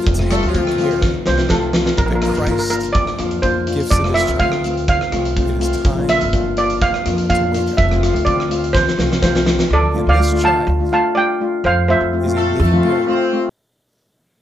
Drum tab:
HH |x-xxx-xx--------|x-xxx-xxx-xxx-xx|x-xxx-xxx-xxx-xx|x-xxx-xxx-xxx-xx|
SD |-rr--r--o-ooo-oo|--r------rr-----|-rr--r---rr-----|--r------rr-----|
BD |o---o---o---o---|o---o---o---o---|o---o---o---o---|o---o---o---o---|

HH |x-xxx-xx--------|----------------|----------------|
SD |-rr--r--oooooooo|----------------|----------------|
BD |o---o---o---o---|----------------|----------------|